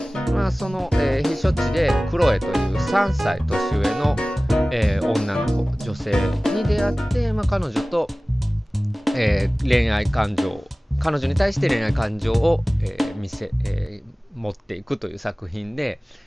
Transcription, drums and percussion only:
0.27 closed hi-hat
0.59 closed hi-hat, tambourine
0.79 snare
0.91 kick, open hi-hat, tambourine
1.12 snare
1.24 snare, closed hi-hat, tambourine
1.44 kick, snare
1.57 closed hi-hat, tambourine
1.77 snare, closed hi-hat
1.90 kick, closed hi-hat
2.22 kick, closed hi-hat, tambourine
2.41 closed hi-hat
2.55 snare, closed hi-hat, tambourine
2.87 snare, closed hi-hat, tambourine
3.18 closed hi-hat, tambourine
3.51 open hi-hat, tambourine
3.72 snare
3.84 snare, closed hi-hat, tambourine
4.04 kick
4.17 snare, closed hi-hat, tambourine
4.37 closed hi-hat
4.50 kick, closed hi-hat
4.82 kick, closed hi-hat, tambourine
5.01 closed hi-hat
5.15 snare, closed hi-hat, tambourine
5.48 closed hi-hat, tambourine
5.79 closed hi-hat, tambourine
6.00 snare
6.12 kick, open hi-hat, tambourine
6.33 snare
6.45 snare, closed hi-hat, tambourine
6.65 kick, snare
6.78 closed hi-hat, tambourine
6.98 snare, closed hi-hat
7.11 kick, closed hi-hat
7.43 kick, closed hi-hat
7.63 closed hi-hat
7.76 snare, closed hi-hat
8.09 snare, closed hi-hat
8.42 closed hi-hat
8.75 closed hi-hat
8.94 snare
9.07 snare, closed hi-hat
9.27 kick
9.40 snare, closed hi-hat
9.59 closed hi-hat
9.73 kick, closed hi-hat
10.05 kick, closed hi-hat
10.24 closed hi-hat
10.38 snare, closed hi-hat
10.71 closed hi-hat
11.04 closed hi-hat
11.23 snare
11.36 kick, closed hi-hat
11.56 snare
11.69 snare, closed hi-hat
11.89 kick, snare
12.02 closed hi-hat
12.21 snare, closed hi-hat
12.34 kick, closed hi-hat
12.67 kick, closed hi-hat
12.86 closed hi-hat
13.00 snare, closed hi-hat
13.33 snare, closed hi-hat
13.65 closed hi-hat

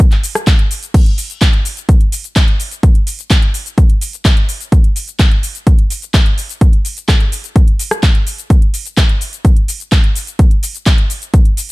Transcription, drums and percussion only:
0.01 shaker
0.12 clap, closed hi-hat
0.23 open hi-hat, shaker
0.35 cross-stick, closed hi-hat, shaker
0.47 kick, clap, closed hi-hat, shaker
0.59 closed hi-hat
0.71 open hi-hat, shaker
0.83 closed hi-hat, shaker
0.94 kick, closed hi-hat, crash, shaker
1.06 closed hi-hat
1.18 open hi-hat, shaker
1.30 closed hi-hat, shaker
1.42 kick, clap, closed hi-hat, shaker
1.53 closed hi-hat
1.65 open hi-hat, shaker
1.77 closed hi-hat, shaker
1.89 kick, closed hi-hat, shaker
2.01 closed hi-hat
2.12 open hi-hat, shaker
2.24 closed hi-hat, shaker
2.36 kick, clap, closed hi-hat, shaker
2.48 closed hi-hat
2.60 open hi-hat, shaker
2.71 closed hi-hat, shaker
2.83 kick, closed hi-hat, shaker
2.95 closed hi-hat
3.07 open hi-hat, shaker
3.19 closed hi-hat, shaker
3.30 kick, clap, closed hi-hat, shaker
3.42 closed hi-hat
3.54 open hi-hat, shaker
3.66 closed hi-hat, shaker
3.78 kick, closed hi-hat, shaker
3.90 closed hi-hat
4.01 open hi-hat, shaker
4.13 closed hi-hat, shaker
4.25 kick, clap, closed hi-hat, shaker
4.37 closed hi-hat
4.49 open hi-hat, shaker
4.61 closed hi-hat, shaker
4.72 kick, closed hi-hat, shaker
4.84 closed hi-hat
4.96 open hi-hat, shaker
5.08 closed hi-hat, shaker
5.19 kick, clap, closed hi-hat, shaker
5.31 closed hi-hat
5.43 open hi-hat, shaker
5.55 closed hi-hat, shaker
5.67 kick, closed hi-hat, shaker
5.79 closed hi-hat
5.90 open hi-hat, shaker
6.02 closed hi-hat, shaker
6.14 kick, clap, closed hi-hat, shaker
6.26 closed hi-hat
6.38 open hi-hat, shaker
6.49 closed hi-hat, shaker
6.61 kick, closed hi-hat, shaker
6.73 closed hi-hat
6.85 open hi-hat, shaker
6.97 closed hi-hat, shaker
7.08 kick, cross-stick, clap, closed hi-hat, shaker
7.20 closed hi-hat
7.32 open hi-hat, shaker
7.44 closed hi-hat, shaker
7.56 kick, closed hi-hat, shaker
7.68 closed hi-hat
7.79 open hi-hat, shaker
7.91 cross-stick, closed hi-hat, shaker
8.03 kick, clap, closed hi-hat, shaker
8.15 closed hi-hat
8.27 open hi-hat, shaker
8.38 closed hi-hat, shaker
8.50 kick, closed hi-hat, shaker
8.62 closed hi-hat
8.74 open hi-hat, shaker
8.86 closed hi-hat, shaker
8.97 kick, clap, closed hi-hat, shaker
9.09 closed hi-hat
9.21 open hi-hat, shaker
9.33 closed hi-hat, shaker
9.45 kick, closed hi-hat, shaker
9.56 closed hi-hat
9.68 open hi-hat, shaker
9.80 closed hi-hat, shaker
9.92 kick, clap, closed hi-hat, shaker
10.04 closed hi-hat
10.15 open hi-hat, shaker
10.27 closed hi-hat, shaker
10.39 kick, closed hi-hat, shaker
10.51 closed hi-hat
10.63 open hi-hat, shaker
10.75 closed hi-hat, shaker
10.86 kick, clap, closed hi-hat, shaker
10.98 closed hi-hat
11.10 open hi-hat, shaker
11.22 closed hi-hat, shaker
11.34 kick, closed hi-hat, shaker
11.45 closed hi-hat
11.57 open hi-hat, shaker

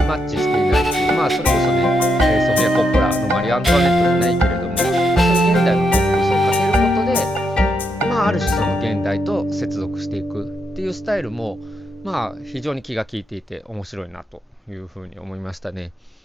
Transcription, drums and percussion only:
0.54 bombo rim
0.72 bombo low
0.91 shaker
1.09 bombo rim
1.46 bombo low, shaker
1.65 bombo rim
1.84 bombo rim
2.02 shaker
2.20 bombo rim, bombo low
2.57 shaker
2.75 bombo rim
2.94 bombo low
3.12 shaker
3.30 bombo rim
3.67 bombo low, shaker
3.86 bombo rim
4.04 bombo rim
4.22 shaker
4.41 bombo rim, bombo low
4.77 shaker
4.98 bombo rim
5.16 bombo low
5.35 shaker
5.93 bombo rim, bombo low, shaker
6.14 bombo rim
6.53 shaker
6.74 bombo rim, bombo low, shaker
6.95 bombo rim
7.16 shaker
7.36 bombo rim
7.58 bombo low
7.80 shaker
8.01 bombo rim
8.47 bombo low, shaker

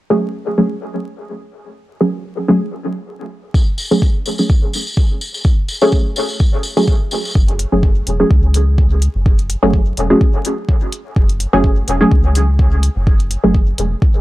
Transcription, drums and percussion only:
3.54 kick, tambourine
3.78 tambourine
3.91 tambourine
4.02 kick, tambourine
4.26 tambourine
4.38 tambourine
4.50 kick, tambourine
4.73 tambourine
4.87 tambourine
4.97 kick, tambourine
5.21 tambourine
5.34 tambourine
5.44 kick, tambourine
5.68 tambourine
5.81 tambourine
5.92 kick, tambourine
6.16 tambourine
6.29 tambourine
6.40 kick, tambourine
6.63 tambourine
6.77 tambourine
6.87 kick, tambourine
7.11 tambourine
7.25 tambourine
7.35 kick
7.48 closed hi-hat
7.59 closed hi-hat
7.83 kick
8.07 closed hi-hat
8.31 kick
8.54 closed hi-hat
8.78 kick
9.02 closed hi-hat
9.26 kick
9.39 closed hi-hat
9.50 closed hi-hat
9.73 kick
9.97 closed hi-hat
10.21 kick
10.45 closed hi-hat
10.69 kick
10.92 closed hi-hat
11.16 kick
11.29 closed hi-hat
11.40 closed hi-hat
11.64 kick
11.88 closed hi-hat
12.11 kick
12.35 closed hi-hat
12.59 kick
12.83 closed hi-hat
13.07 kick
13.20 closed hi-hat
13.31 closed hi-hat
13.54 kick
13.78 closed hi-hat
14.02 kick

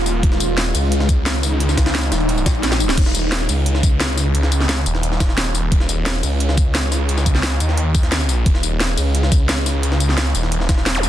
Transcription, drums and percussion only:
0.06 closed hi-hat, open hi-hat, tambourine
0.23 kick, closed hi-hat
0.32 snare
0.40 closed hi-hat, tambourine
0.57 snare, closed hi-hat
0.66 closed hi-hat
0.75 closed hi-hat, open hi-hat, tambourine
0.92 closed hi-hat
1.00 snare
1.09 kick, closed hi-hat, tambourine
1.26 snare, closed hi-hat
1.35 closed hi-hat
1.43 snare, closed hi-hat, open hi-hat, tambourine
1.60 closed hi-hat
1.69 snare, tambourine
1.77 kick, snare, closed hi-hat, tambourine
1.86 snare, closed hi-hat
1.95 snare, closed hi-hat
2.03 tambourine
2.12 snare, closed hi-hat, tambourine
2.20 closed hi-hat
2.29 closed hi-hat, open hi-hat
2.38 tambourine
2.46 kick, snare, closed hi-hat, tambourine
2.55 closed hi-hat
2.63 snare, closed hi-hat
2.72 snare, closed hi-hat, tambourine
2.80 open hi-hat, tambourine
2.89 snare, closed hi-hat
2.98 kick, closed hi-hat, crash
3.06 snare
3.15 closed hi-hat, tambourine
3.32 snare, closed hi-hat
3.40 closed hi-hat
3.49 closed hi-hat, open hi-hat, tambourine
3.66 closed hi-hat
3.75 snare
3.83 kick, closed hi-hat, tambourine
4.00 snare, closed hi-hat
4.09 closed hi-hat
4.18 snare, closed hi-hat, open hi-hat, tambourine
4.35 closed hi-hat
4.43 snare
4.52 closed hi-hat, tambourine
4.60 snare
4.69 snare, closed hi-hat
4.86 closed hi-hat, tambourine
4.95 snare
5.03 closed hi-hat
5.12 snare
5.20 kick, snare, closed hi-hat, tambourine
5.29 snare
5.37 snare, closed hi-hat
5.55 closed hi-hat, open hi-hat, tambourine
5.72 kick, closed hi-hat
5.80 snare
5.89 closed hi-hat, tambourine
6.06 snare, closed hi-hat
6.15 closed hi-hat
6.23 closed hi-hat, open hi-hat, tambourine
6.40 closed hi-hat
6.49 snare
6.58 kick, closed hi-hat, tambourine
6.75 snare, closed hi-hat
6.83 closed hi-hat
6.92 snare, closed hi-hat, open hi-hat, tambourine
7.09 closed hi-hat
7.18 snare, tambourine
7.26 kick, closed hi-hat, tambourine
7.35 snare
7.43 snare, closed hi-hat
7.60 closed hi-hat, tambourine
7.69 snare
7.77 closed hi-hat
7.95 kick, closed hi-hat, tambourine
8.03 snare, closed hi-hat
8.12 snare, closed hi-hat
8.20 closed hi-hat, tambourine
8.29 closed hi-hat, open hi-hat, tambourine
8.46 kick, closed hi-hat
8.55 snare
8.63 closed hi-hat, tambourine
8.80 snare, closed hi-hat
8.89 closed hi-hat
8.97 closed hi-hat, open hi-hat, tambourine
9.15 closed hi-hat
9.23 snare
9.32 kick, closed hi-hat, tambourine
9.49 snare, closed hi-hat
9.58 closed hi-hat
9.66 snare, closed hi-hat, open hi-hat, tambourine
9.83 closed hi-hat
9.92 snare
10.00 closed hi-hat, tambourine
10.09 snare
10.18 snare, closed hi-hat
10.35 closed hi-hat, tambourine
10.43 snare
10.52 closed hi-hat
10.60 snare
10.69 kick, snare, closed hi-hat, tambourine
10.78 snare
10.86 snare, closed hi-hat
11.03 closed hi-hat, open hi-hat, tambourine

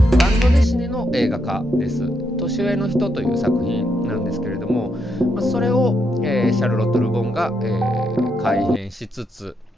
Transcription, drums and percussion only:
0.12 low bongo, shaker
0.20 finger snap
0.34 shaker
0.42 finger snap
0.56 shaker
1.22 low bongo, shaker
1.43 shaker
1.65 shaker
1.73 low bongo
1.87 shaker
2.30 shaker
2.74 shaker
2.95 low bongo, shaker
3.17 shaker
3.39 shaker
3.47 low bongo
3.61 shaker
3.83 shaker
4.04 shaker
4.70 low bongo, shaker
5.13 shaker
5.21 low bongo
5.34 shaker
6.43 low bongo, shaker
6.65 shaker
6.87 shaker
6.94 low bongo
7.52 shaker
7.95 shaker
8.17 low bongo, shaker
8.61 shaker
8.69 low bongo

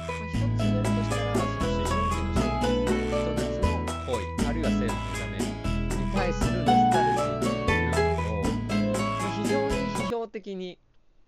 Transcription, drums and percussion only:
0.09 high conga
0.34 high conga, short guiro
0.59 short guiro
0.84 high bongo, high conga, long guiro, maracas
1.10 high conga, maracas
1.35 high bongo, high conga, short guiro, maracas
1.60 high conga, short guiro, maracas
1.85 high bongo, high conga, low conga, long guiro, maracas
2.11 high conga, low conga, maracas
2.36 high bongo, low bongo, high conga, short guiro, maracas
2.61 high conga, short guiro, maracas
2.87 high bongo, high conga, long guiro, maracas
3.12 high conga
3.37 high bongo, high conga, short guiro, maracas
3.62 high bongo, high conga, short guiro, maracas
3.88 high bongo, high conga, long guiro, maracas
4.13 high bongo, high conga, maracas
4.38 high bongo, low bongo, high conga, short guiro, maracas
4.64 high bongo, short guiro, maracas
4.89 high bongo, high conga, long guiro, maracas
5.15 high conga, maracas
5.39 high bongo, high conga, short guiro, maracas
5.65 high conga, short guiro, maracas
5.90 high bongo, high conga, low conga, long guiro, maracas
6.16 high conga, low conga
6.41 high bongo, low bongo, high conga, short guiro, maracas
6.66 high conga, short guiro, maracas
6.92 high bongo, high conga, long guiro, maracas
7.17 high conga, maracas
7.42 high bongo, high conga, short guiro, maracas
7.67 high bongo, high conga, short guiro, maracas
7.93 high bongo, high conga, long guiro, maracas
8.18 high bongo, high conga
8.43 high bongo, low bongo, high conga, short guiro, maracas
8.69 high bongo, short guiro, maracas
8.94 high bongo, long guiro, maracas
9.20 high conga, maracas
9.44 high bongo, high conga, short guiro, maracas
9.70 high conga, short guiro, maracas
9.95 high bongo, high conga, low conga, long guiro, maracas

